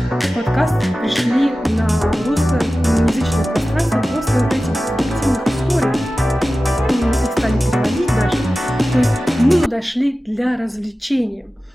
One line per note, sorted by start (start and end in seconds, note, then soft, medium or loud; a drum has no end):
0.00 1.63 D4 medium
0.00 1.63 B4 medium
0.00 1.64 A5 medium
0.11 0.20 B2 loud
0.11 0.21 F#3 medium
0.11 0.21 A3 medium
0.11 0.21 B3 medium
0.11 0.21 D4 medium
0.11 0.21 F#4 loud
0.22 0.32 F#2 medium
0.22 clap loud
0.46 0.65 B1 medium
0.46 0.91 F#3 medium
0.46 0.91 A3 medium
0.46 0.91 B3 medium
0.46 0.91 D4 medium
0.46 0.92 F#4 loud
0.59 0.66 F#4 medium
0.70 0.80 A1 loud
0.70 0.78 F#4 medium
0.82 0.92 F#2 loud
0.82 clap soft
0.94 1.27 F#3 medium
0.94 1.27 A3 medium
0.94 1.27 B3 medium
0.94 1.27 D4 medium
0.94 1.27 F#4 medium
1.06 1.16 B2 soft
1.17 1.28 B2 loud
1.17 clap loud
1.30 1.62 F#3 medium
1.30 1.63 A3 medium
1.30 1.63 B3 medium
1.30 1.63 D4 medium
1.30 1.63 F#4 medium
1.65 1.97 E2 loud
1.65 1.82 G3 medium
1.65 3.54 G3 medium
1.65 1.82 B3 medium
1.65 1.82 D4 medium
1.65 3.54 D4 medium
1.65 1.82 E4 medium
1.65 3.54 F#5 medium
1.65 kick loud
1.65 snare soft
1.65 closed hi-hat medium
1.78 closed hi-hat soft
1.89 open hi-hat loud
2.01 2.11 E1 loud
2.01 2.11 G3 medium
2.01 2.11 B3 medium
2.01 2.11 D4 medium
2.01 2.12 E4 medium
2.01 2.12 F#4 loud
2.01 2.35 A4 medium
2.01 closed hi-hat medium
2.13 2.23 B2 medium
2.13 kick loud
2.13 snare soft
2.13 closed hi-hat medium
2.25 closed hi-hat soft
2.36 2.56 E2 loud
2.36 2.82 G3 medium
2.36 2.82 B3 medium
2.36 2.82 D4 medium
2.36 2.82 E4 medium
2.36 2.82 F#4 medium
2.36 2.53 D5 medium
2.36 open hi-hat medium
2.49 closed hi-hat medium
2.60 2.93 E2 medium
2.60 kick loud
2.60 snare medium
2.60 closed hi-hat medium
2.73 closed hi-hat soft
2.84 3.17 G3 medium
2.84 3.18 B3 medium
2.84 3.18 D4 medium
2.84 3.18 E4 medium
2.84 3.18 F#4 medium
2.84 open hi-hat loud
2.97 3.06 E2 medium
2.97 closed hi-hat medium
3.08 kick loud
3.08 snare soft
3.08 closed hi-hat medium
3.20 3.30 E2 medium
3.20 3.53 G3 medium
3.20 3.53 B3 medium
3.20 3.53 D4 medium
3.20 3.53 E4 medium
3.20 3.53 F#4 medium
3.20 closed hi-hat soft
3.32 3.42 E2 medium
3.32 3.40 D5 medium
3.32 open hi-hat medium
3.44 3.52 D5 medium
3.44 closed hi-hat medium
3.56 3.88 A1 loud
3.56 3.73 A3 medium
3.56 3.73 B3 medium
3.56 5.44 C#4 medium
3.56 3.73 C#4 medium
3.56 3.73 E4 medium
3.56 3.73 G4 medium
3.56 9.23 B4 medium
3.56 5.44 G5 medium
3.56 kick loud
3.56 snare medium
3.56 closed hi-hat medium
3.68 closed hi-hat soft
3.79 open hi-hat loud
3.92 4.01 A2 loud
3.92 4.02 A3 medium
3.92 4.02 B3 medium
3.92 4.02 C#4 medium
3.92 4.02 E4 medium
3.92 4.02 G4 loud
3.92 4.27 E5 medium
3.92 closed hi-hat soft
4.03 4.13 F#2 medium
4.03 kick loud
4.03 snare medium
4.03 closed hi-hat medium
4.16 closed hi-hat soft
4.27 4.46 A1 medium
4.27 4.72 A3 medium
4.27 4.72 B3 medium
4.27 4.72 C#4 medium
4.27 4.72 E4 medium
4.27 4.72 G4 loud
4.27 open hi-hat medium
4.39 closed hi-hat medium
4.51 4.61 G1 loud
4.51 kick loud
4.51 snare medium
4.51 closed hi-hat medium
4.63 4.72 E2 loud
4.63 closed hi-hat soft
4.74 5.08 A3 medium
4.74 5.08 B3 medium
4.74 5.08 C#4 medium
4.74 5.08 E4 medium
4.74 5.08 G4 medium
4.74 open hi-hat loud
4.87 4.96 A1 soft
4.87 closed hi-hat medium
4.99 5.18 A1 loud
4.99 kick loud
4.99 snare medium
4.99 closed hi-hat medium
5.10 5.43 A3 medium
5.10 5.43 B3 medium
5.10 5.43 C#4 medium
5.10 5.44 E4 medium
5.10 5.44 G4 medium
5.10 closed hi-hat soft
5.22 5.32 G1 medium
5.22 open hi-hat loud
5.35 closed hi-hat medium
5.46 5.78 C2 loud
5.46 5.63 G3 medium
5.46 5.63 B3 medium
5.46 5.63 C4 medium
5.46 5.63 E4 medium
5.46 5.63 G4 medium
5.46 7.35 E5 medium
5.46 kick loud
5.46 snare medium
5.46 closed hi-hat soft
5.59 closed hi-hat soft
5.70 open hi-hat loud
5.82 5.91 C3 loud
5.82 5.92 G3 medium
5.82 5.92 B3 medium
5.82 5.92 C4 medium
5.82 5.92 E4 medium
5.82 5.93 G4 loud
5.82 6.15 A4 medium
5.82 closed hi-hat soft
5.94 6.04 A2 medium
5.94 kick loud
5.94 snare medium
5.94 closed hi-hat soft
6.06 closed hi-hat soft
6.17 6.37 C2 loud
6.17 6.62 G3 medium
6.17 6.63 B3 medium
6.17 6.63 C4 medium
6.17 6.63 E4 medium
6.17 6.63 G4 loud
6.17 6.34 D5 medium
6.17 open hi-hat loud
6.30 closed hi-hat medium
6.42 6.74 C2 medium
6.42 kick loud
6.42 snare medium
6.42 closed hi-hat medium
6.54 closed hi-hat soft
6.65 6.98 G3 medium
6.65 6.98 B3 medium
6.65 6.99 C4 medium
6.65 6.99 E4 medium
6.65 6.99 G4 medium
6.65 6.75 D5 medium
6.65 open hi-hat loud
6.77 6.87 C2 medium
6.77 6.93 A4 medium
6.77 closed hi-hat medium
6.89 kick loud
6.89 snare medium
6.89 closed hi-hat soft
7.01 7.11 C2 medium
7.01 7.34 G3 medium
7.01 7.34 B3 medium
7.01 7.34 C4 medium
7.01 7.34 E4 medium
7.01 7.34 G4 medium
7.01 closed hi-hat soft
7.13 7.23 C2 medium
7.13 open hi-hat loud
7.25 closed hi-hat medium
7.37 7.69 B1 loud
7.37 7.54 F#3 medium
7.37 7.54 A3 medium
7.37 7.54 B3 medium
7.37 9.25 D4 medium
7.37 7.54 D4 medium
7.37 7.54 F#4 medium
7.37 9.25 A5 medium
7.37 kick loud
7.37 snare medium
7.37 closed hi-hat medium
7.49 closed hi-hat soft
7.61 open hi-hat loud
7.73 7.82 B2 loud
7.73 7.83 F#3 medium
7.73 7.83 A3 medium
7.73 7.83 B3 medium
7.73 7.83 D4 medium
7.73 7.83 F#4 loud
7.73 closed hi-hat soft
7.84 7.94 F#2 medium
7.84 kick loud
7.84 snare medium
7.84 closed hi-hat soft
7.97 closed hi-hat soft
8.08 8.27 B1 loud
8.08 8.53 F#3 medium
8.08 8.53 A3 medium
8.08 8.53 B3 medium
8.08 8.53 D4 medium
8.08 8.53 F#4 loud
8.08 open hi-hat medium
8.21 8.28 F#4 medium
8.21 closed hi-hat soft
8.32 8.42 A1 loud
8.32 8.40 F#4 medium
8.32 kick loud
8.32 snare medium
8.32 closed hi-hat medium
8.44 8.53 F#2 loud
8.44 closed hi-hat soft
8.56 8.89 F#3 medium
8.56 8.89 A3 medium
8.56 8.89 B3 medium
8.56 8.89 D4 medium
8.56 8.89 F#4 medium
8.56 open hi-hat loud
8.68 8.77 B1 soft
8.68 closed hi-hat medium
8.80 8.99 B1 loud
8.80 kick loud
8.80 snare medium
8.80 closed hi-hat soft
8.92 9.24 F#3 medium
8.92 9.25 A3 medium
8.92 9.25 B3 medium
8.92 9.25 D4 medium
8.92 9.25 F#4 medium
8.92 closed hi-hat soft
9.03 9.13 A1 loud
9.03 open hi-hat loud
9.16 closed hi-hat soft
9.27 9.59 E2 loud
9.27 9.44 G3 medium
9.27 9.44 B3 medium
9.27 9.44 D4 medium
9.27 9.44 E4 medium
9.27 9.45 F#4 medium
9.27 kick loud
9.27 snare medium
9.27 closed hi-hat soft
9.27 cabasa soft
9.40 closed hi-hat soft
9.40 cabasa soft
9.51 snare medium
9.51 open hi-hat loud
9.51 cabasa medium
9.63 9.66 G3 medium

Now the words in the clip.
подкасты пришли на русскоязычное пространство после вот этих детективных историй. Их стали переводить даже. То есть мы туда шли для развлечения.